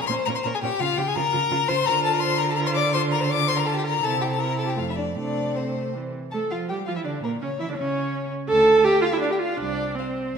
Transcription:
0.01 0.09 A#4 medium
0.01 0.05 A#5 medium
0.07 0.16 A#2 medium
0.07 0.17 C#4 medium
0.07 0.29 C5 medium
0.07 0.14 C6 loud
0.25 0.34 A#2 medium
0.25 0.36 C#4 medium
0.25 0.36 A#4 medium
0.25 0.29 A#5 medium
0.35 0.48 C5 medium
0.35 0.39 C6 medium
0.43 0.52 A#2 medium
0.43 0.52 C#4 medium
0.43 0.56 A#4 medium
0.43 0.47 A#5 medium
0.55 0.63 G#4 medium
0.55 0.58 G#5 medium
0.62 0.70 A#2 medium
0.62 0.70 C#4 medium
0.62 0.82 G4 medium
0.62 0.81 G5 loud
0.80 0.87 C#3 medium
0.80 1.00 F4 loud
0.80 0.88 F4 medium
0.80 0.99 F5 loud
0.97 1.05 C#3 medium
0.97 1.06 F4 medium
0.97 1.09 G4 medium
0.97 1.10 G5 loud
1.07 1.18 G#4 medium
1.07 1.16 G#5 loud
1.15 1.23 C#3 medium
1.15 1.23 F4 medium
1.15 1.70 A#4 medium
1.15 1.70 A#5 loud
1.32 1.41 C#3 medium
1.32 1.40 F4 medium
1.51 1.58 C#3 medium
1.51 1.58 F4 medium
1.68 1.76 C#3 medium
1.68 1.75 F4 medium
1.68 1.86 C5 loud
1.68 1.87 C6 loud
1.86 4.00 D3 medium
1.86 2.54 F4 medium
1.86 1.94 A#4 medium
1.86 2.03 A#5 loud
2.03 2.13 A4 medium
2.03 2.15 A5 loud
2.13 2.18 A#4 medium
2.13 2.22 A#5 loud
2.21 2.39 C5 medium
2.21 2.39 C6 loud
2.38 2.43 A#4 medium
2.38 2.51 A#5 loud
2.50 2.58 A4 medium
2.50 2.55 A5 medium
2.55 2.94 F4 medium
2.55 2.69 A#4 medium
2.55 2.60 A#5 loud
2.66 2.78 C5 medium
2.66 2.70 C6 medium
2.74 2.94 D5 loud
2.74 2.93 D6 loud
2.93 3.30 F4 medium
2.93 3.01 C5 medium
2.93 3.01 C6 loud
3.12 3.22 A#4 medium
3.12 3.25 A#5 medium
3.20 3.31 C5 medium
3.20 3.32 C6 medium
3.29 4.01 F4 medium
3.29 3.48 D5 medium
3.29 3.50 D6 loud
3.48 3.52 C5 medium
3.48 3.60 C6 loud
3.57 3.60 A#4 medium
3.57 3.69 A#5 medium
3.65 3.69 A4 medium
3.65 3.76 A5 loud
3.74 3.85 G4 medium
3.78 3.81 G5 medium
3.84 4.02 A#4 medium
3.84 4.06 A#5 medium
4.02 4.79 C3 medium
4.02 4.36 E4 medium
4.02 4.10 A4 medium
4.02 4.23 A5 loud
4.21 4.25 G4 medium
4.21 4.31 G5 medium
4.29 4.40 A4 medium
4.29 4.41 A5 medium
4.39 4.78 E4 medium
4.39 4.58 A#4 medium
4.39 4.58 A#5 medium
4.58 4.62 A4 medium
4.58 4.71 A5 medium
4.66 4.76 G4 medium
4.66 4.80 G5 medium
4.76 5.19 F2 medium
4.76 5.15 A3 medium
4.76 4.81 F4 medium
4.76 4.87 F5 medium
4.89 4.93 E4 medium
4.89 4.97 E5 medium
4.96 5.05 D4 medium
4.96 5.16 D5 medium
5.16 6.14 C3 medium
5.16 5.55 A3 soft
5.16 5.59 D4 medium
5.16 5.57 D5 medium
5.56 5.97 A3 soft
5.56 5.95 C4 soft
5.56 5.94 C5 medium
5.95 6.14 E3 soft
6.31 6.40 A3 medium
6.31 6.49 A4 medium
6.31 6.53 A4 medium
6.31 6.39 A5 medium
6.50 6.71 F3 soft
6.50 6.67 F4 soft
6.50 6.69 F4 medium
6.50 6.58 F5 soft
6.68 6.87 G3 medium
6.68 6.87 G4 medium
6.68 6.77 G4 medium
6.68 6.76 G5 medium
6.86 6.98 F3 soft
6.86 6.97 F4 medium
6.86 6.91 F4 medium
6.86 6.95 F5 medium
6.96 7.05 E3 soft
6.96 7.05 E4 soft
6.96 7.06 E4 medium
6.96 7.00 E5 soft
7.04 7.23 D3 medium
7.04 7.23 D4 medium
7.04 7.22 D4 medium
7.04 7.12 D5 soft
7.23 7.41 A#2 soft
7.23 7.40 A#3 medium
7.23 7.31 A#3 medium
7.23 7.31 A#4 medium
7.40 7.49 C#3 soft
7.40 7.48 C#4 medium
7.40 7.49 C#4 medium
7.40 7.61 C#5 medium
7.60 7.68 E3 medium
7.60 7.68 E4 medium
7.60 7.69 E4 medium
7.60 7.70 E5 medium
7.68 7.72 D3 soft
7.68 7.77 D4 medium
7.68 7.74 D4 medium
7.68 7.77 D5 soft
7.77 8.30 C#3 medium
7.77 8.30 C#4 medium
7.77 8.30 C#5 medium
8.48 8.79 D2 medium
8.48 8.86 A4 loud
8.48 8.87 A5 medium
8.84 9.01 G4 loud
8.84 8.93 F5 medium
8.84 9.03 G5 medium
9.02 9.06 F4 medium
9.02 9.15 F5 medium
9.13 9.16 E4 medium
9.13 9.21 E5 medium
9.20 9.32 D4 medium
9.20 9.25 D5 medium
9.20 9.31 F5 medium
9.31 9.40 G4 medium
9.31 9.35 G5 medium
9.39 9.59 F4 medium
9.39 9.60 F5 medium
9.57 9.90 C2 medium
9.57 9.97 D4 medium
9.57 9.96 D5 medium
9.95 10.38 C4 medium
9.95 10.38 C5 medium
9.95 10.07 F5 soft
10.34 10.38 C2 medium

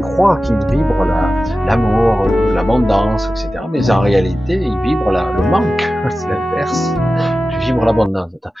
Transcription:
0.00 0.39 B1 medium
0.00 2.23 G#3 medium
0.00 0.79 C#4 medium
0.00 1.18 C#4 medium
0.00 2.25 D#4 soft
0.00 2.26 F#4 medium
0.43 0.67 C2 medium
0.69 1.42 F#1 medium
0.77 1.56 D#4 medium
1.20 2.24 C#4 soft
1.20 2.25 F5 soft
1.46 2.20 F1 medium
1.54 2.28 F#4 medium
2.24 3.50 F#1 medium
2.24 3.74 A3 soft
2.24 3.77 C#4 soft
2.24 3.81 E4 soft
2.24 3.81 A4 medium
2.29 2.83 A4 loud
2.82 3.57 E4 medium
3.54 muted upright bass stroke soft
3.75 5.36 A3 soft
3.75 5.38 C#4 soft
3.80 5.34 B1 medium
3.80 5.40 D#4 soft
3.86 5.42 F#4 soft
4.63 5.43 F#4 medium
5.34 6.92 E2 medium
5.34 8.06 G#3 medium
5.34 6.68 B3 soft
5.41 8.06 F#4 medium
5.41 6.22 G#4 loud
5.41 8.06 D#5 soft
6.20 7.00 F#4 medium
6.70 8.06 E3 soft
6.70 8.06 B3 soft
6.70 8.06 C#4 soft
6.95 8.06 B1 medium
6.95 7.50 E4 medium
7.52 7.79 E4 medium
7.77 8.06 D#4 medium

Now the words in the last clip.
croient qu'ils vibrent l'amour ou l'abondance, etc. Mais en réalité, ils vibrent la, le manque. c'est l'inverse. Je vibre l'abondance.